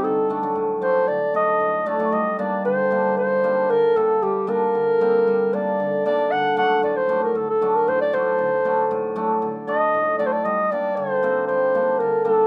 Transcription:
0.04 D3 A4
0.30 A3 D4
0.43 F#3 A3 D4
0.55 A2
0.81 F#3 A3 D4 C5
1.08 D3 D5
1.34 F#3 A3 D4 D#5
1.60 A2
1.86 A3 D4 D5
1.99 F#3 A3 D4
2.12 G3 D#5
2.38 G3 A#3 D4 D5
2.65 D3 C5
2.91 G3 A#3 D4
3.17 G3 C5
3.44 G3 A#3 D4
3.70 D3 A#4
3.96 G3 A#3 D4 A4
4.22 G3 G4
4.47 G3 A#3 D4 A#4
4.75 D3
5.01 G3 A#3 C4
5.27 G3
5.53 G3 A#3 D4 D5
5.80 D3
6.05 G3 A#3 D4 D5
6.31 D3 F#5
6.56 F#3 A3 D4 F#5
6.83 A2 D5
6.96 C5
7.09 F#3 A3 D4
7.23 A#4
7.35 D3 A4
7.49 A4
7.62 F#3 A3 D4
7.75 A#4
7.88 A2 C5
8.01 D5
8.13 F#3 A3 D4 C5
8.38 D3
8.65 F#3 A3 D4
8.91 A2
9.16 F#3 A3 D4
9.42 D3
9.67 F#3 A3 D4 D#5
9.94 A2
10.18 F#3 A3 D4 D5
10.26 C5
10.32 D5
10.45 G3 D#5
10.71 G3 A#3 D4 D5
10.96 D3 C#5
11.13 C5
11.23 G3 A#3 C4
11.47 G3 C5
11.75 G3 A#3 D4
11.99 D3 A#4
12.24 G3 A#3 D4 A4

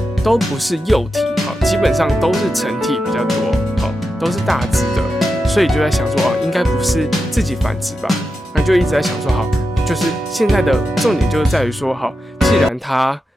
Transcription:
Already playing: F#3 B3 C#4 F#4 B4 C#5 F#5
0.18 kick, closed hi-hat
0.29 closed hi-hat
0.41 snare
0.65 closed hi-hat
0.77 closed hi-hat
0.89 kick, closed hi-hat
1.13 D4 D5, closed hi-hat
1.26 closed hi-hat
1.37 snare
1.61 B2 F#3 D4 E4 E5, kick, closed hi-hat
1.73 closed hi-hat
1.85 D4 D5, kick, closed hi-hat
2.09 A3 A4, kick, closed hi-hat
2.21 closed hi-hat
2.33 B3 B4, snare
2.45 closed hi-hat
2.57 B3 B4, closed hi-hat
2.68 closed hi-hat
2.81 A3 A4, closed hi-hat
2.93 closed hi-hat
3.05 A2 E3 B3 C#4 B4, closed hi-hat
3.18 closed hi-hat
3.28 C#4 C#5, snare
3.53 kick, closed hi-hat
3.66 closed hi-hat
3.78 kick, snare
4.02 high tom
4.25 A2 E3 C#4, mid tom
4.38 mid tom
4.50 floor tom
4.61 floor tom
4.73 F#3 B3 C#4 B4, kick, crash
4.97 kick, closed hi-hat
5.10 C#4 C#5, closed hi-hat
5.21 E4 E5, snare
5.34 closed hi-hat
5.45 kick, snare, closed hi-hat
5.58 closed hi-hat
5.69 F#4 F#5, kick, closed hi-hat
5.93 C#4 C#5, kick, closed hi-hat
6.06 closed hi-hat
6.17 C#4 C#5, snare
6.41 closed hi-hat
6.53 B3 B4, closed hi-hat
6.65 F#3 B3 C#4 B4, kick, closed hi-hat
6.77 closed hi-hat
6.89 kick, closed hi-hat
7.01 closed hi-hat
7.13 snare
7.37 kick, closed hi-hat
7.49 closed hi-hat
7.61 kick, closed hi-hat
7.86 closed hi-hat
7.97 closed hi-hat
8.09 snare
8.34 closed hi-hat
8.45 closed hi-hat
8.57 B2 F#3 D4 F#4 B4, kick, closed hi-hat
8.81 B2 F#3 D4, kick, closed hi-hat
8.92 D4 F#4 B4, closed hi-hat
9.05 snare
9.18 closed hi-hat
9.29 F#3 D4 F#4 B4, kick, closed hi-hat
9.41 closed hi-hat
9.52 kick, closed hi-hat
9.76 F#3 D4 F#4 B4, kick, closed hi-hat
9.88 closed hi-hat
10.00 F#3 D4 F#4 B4, snare
10.13 closed hi-hat
10.25 closed hi-hat
10.37 D4 F#4 B4, closed hi-hat
10.48 B2 F#3 D4 F#4 B4, kick, closed hi-hat
10.73 kick, closed hi-hat
10.85 D4 F#4 B4, closed hi-hat
10.97 snare
11.21 F#3 D4 F#4 B4, kick, closed hi-hat
11.34 closed hi-hat
11.45 kick, crash
12.41 F#1 F#2 C#3 F#3 B3 C#4 F#4 B4 C#5, kick, crash
12.53 closed hi-hat
12.64 B3 C#4 F#4 B4 E5, closed hi-hat

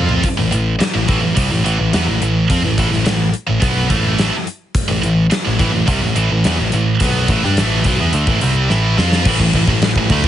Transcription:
Already playing: F2 F3 C4 F4
0.09 floor tom
0.23 kick, closed hi-hat
0.37 A1 A2 E3
0.51 A1 A2 E3, closed hi-hat
0.79 muted distorted electric guitar stroke, muted picked electric bass stroke, snare, closed hi-hat
0.94 A1 A2 E3
1.08 A1 A2 E3, kick, closed hi-hat
1.22 A1 A2 E3
1.35 C2 C3 G3, kick, closed hi-hat
1.51 A1 A2 E3
1.64 A1 A2 E3, closed hi-hat
1.78 A1 A2 E3
1.93 E2 E3 B3, snare, closed hi-hat
2.07 A1 A2 E3
2.22 A1 A2 E3, closed hi-hat
2.50 F2 F3 C4, kick, closed hi-hat
2.63 A1 A2 E3
2.78 A1 A2 E3, kick, closed hi-hat
2.91 A1 A2 E3, snare
3.05 A1 A2 E3, snare, closed hi-hat
3.34 closed hi-hat
3.47 A1 A2 E3
3.60 B1 B2 F#3 B3, kick, closed hi-hat
3.89 A1 A2 E3 A3, kick, closed hi-hat
4.19 snare, closed hi-hat
4.33 muted distorted electric guitar stroke, muted picked electric bass stroke
4.47 closed hi-hat
4.75 kick, closed hi-hat
4.88 A1 A2 E3
5.02 A1 A2 E3, closed hi-hat
5.31 muted distorted electric guitar stroke, snare, closed hi-hat
5.45 A1 A2 E3
5.59 A1 A2 E3, kick, closed hi-hat
5.73 A1 A2 E3
5.87 C2 C3 G3, kick, closed hi-hat
6.02 A1 A2 E3
6.16 A1 A2 E3, closed hi-hat
6.31 A1 A2 E3
6.44 E2 E3 B3, snare, closed hi-hat
6.59 A1 A2 E3
6.72 A1 A2 E3, closed hi-hat
7.00 B1 B2 F#3 B3, kick, closed hi-hat
7.28 A1 A2 E3, kick, closed hi-hat
7.44 G2 G3 D4, snare
7.57 A1 A2 E3 A3, snare, closed hi-hat
7.84 B1 B2 F#3, kick, closed hi-hat
8.00 E2 E3 B3
8.13 D2 D3 A3, closed hi-hat
8.27 A1 A2 E3, kick
8.41 C2 C3 G3 C4, closed hi-hat
8.70 A1 A2 E3 A3, snare
8.97 F2 F3 C4 F4, snare
9.12 snare
9.25 A1 A2 E3, kick, crash
9.39 A1 A2 E3, kick
9.53 A1 A2 E3, kick, ride
9.67 A1 A2 E3, kick
9.82 snare, ride
9.96 A1 A2 E3, kick
10.10 D2 D3 A3, kick, ride
10.24 A1, kick

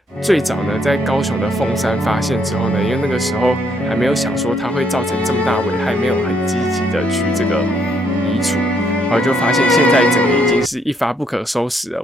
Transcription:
0.12 F#2 C#3 A3 F#4
0.50 D3
0.88 C#3 A4
1.24 B2
1.60 C#3
1.96 D3
2.30 C#3 F#3 A4
3.02 B2 B3 G#4
3.40 B2 B3
3.79 C#3 A3 C#4
4.69 F#2 F#3 C#4 A4
5.10 A3 F#4
5.49 F#3 C#4
5.88 A3 F#4 G#4
6.25 F#3 C#4 F#4
6.62 A3 F#4
6.98 B3 E4
7.35 G#3 D4
7.70 B3 D4
8.04 G#3 C#4 D4
8.38 B3 D4
8.77 G#3 D4
9.16 B2 F3 C#4 B4
10.26 G#4

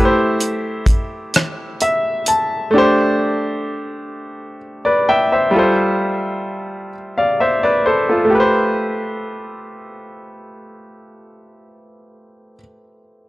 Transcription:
Already playing: A3 E4 G4 E5
0.05 C5
0.40 closed hi-hat
0.86 kick, closed hi-hat
1.34 cross-stick, closed hi-hat
1.81 E5, closed hi-hat
2.26 A5, closed hi-hat
2.71 A3 D4
2.76 G4 C5
4.85 B4 D5
5.09 E5 G5
5.32 C5 E5
5.51 G3 F4
5.56 A4 C5
7.18 D5 F5
7.40 C5 E5
7.63 B4 D5
7.86 A4 C5
8.09 F4 A4
8.25 A3
8.30 G4
8.35 B4
8.40 C5

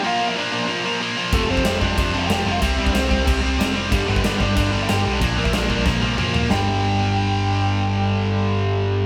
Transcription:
0.03 A#2 F3 A#3 F4 F5
0.19 A#2 F3 A#3
0.27 E4 E5
0.35 A#2 F3 A#3 D4 D5
0.52 A#2 F3 A#3
0.68 A#2 F3 A#3
0.84 A#2 F3 A#3
1.01 A#2 F3 A#3
1.17 A#2 F3 A#3
1.32 F1 F2 C3 F3 A3 A4, kick, crash
1.49 F1 F2 C3 F3 C4 C5
1.57 kick
1.65 F1 F2 C3 F3, snare, crash
1.80 F1 F2 C3 F3 D4 D5, kick
1.97 F1 F2 C3 F3, kick, crash
2.13 F1 F2 C3 F3
2.19 E4 E5
2.27 F1 F2 C3 G4 G5, snare, crash
2.31 F3
2.46 F1 F2 C3 F3
2.52 F4 F5
2.60 C2 C3 G3 C4 E4 E5, kick, crash
2.77 C2 C3 G3 C4
2.84 D4 D5, kick
2.93 C2 C3 G3 C4 C5, snare, crash
3.09 C2 C3 G3 C4, kick
3.25 C2 C3 G3 C4, kick, crash
3.41 C2 C3 G3 C4
3.58 F1 C3 G3 C4, snare, crash
3.74 C3 G3 C4
3.91 G1 G2 D3 G3 G4, kick, crash
4.06 G1 G2 D3 G3 B3 B4
4.16 kick
4.23 G1 G2 D3 G3, snare, crash
4.39 G1 G2 D3 G3 D4 D5, kick
4.55 G1 G2 D3 G3, kick, crash
4.72 G1 G2 D3 G3
4.83 E4 E5
4.88 G1 G2 D3 G3 G4 G5, snare, crash
5.05 B1 G2 D3 G3
5.13 D4 D5
5.20 A#1 A#2 F3 A#3 D4 D5, kick, crash
5.36 A#1 A#2 F3 A#3
5.44 E4 E5, kick
5.52 A#1 A#2 F3 A#3 D4 D5, snare, crash
5.69 A#1 A#2 F3 A#3, kick
5.85 A#1 A#2 F3 A#3, kick, snare
6.01 A#1 A#2 F3 A#3, high tom
6.17 A#2 F3 A#3, mid tom
6.34 A#2 F3 A#3, floor tom
6.49 G1 G2 D3 G3 G5, snare

